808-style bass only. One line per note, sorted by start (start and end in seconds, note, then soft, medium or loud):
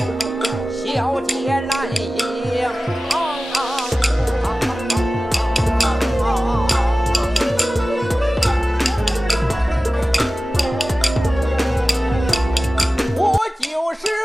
3.92 4.61 A#1 loud
4.97 5.05 A#1 loud
5.66 6.18 C2 loud
6.19 6.55 G#1 medium
6.54 6.70 A#1 loud
6.71 7.40 A#1 loud
7.75 7.84 A#1 loud
8.45 8.97 C2 loud
8.98 9.34 G#1 medium
9.32 9.49 A#1 loud
9.50 10.19 C2 loud
10.54 10.63 C2 loud
11.24 11.76 C#2 loud
11.76 12.13 A#1 medium
12.12 12.28 C2 loud
12.29 12.98 C2 loud
13.34 13.38 C2 loud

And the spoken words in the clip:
小姐兰英。我就是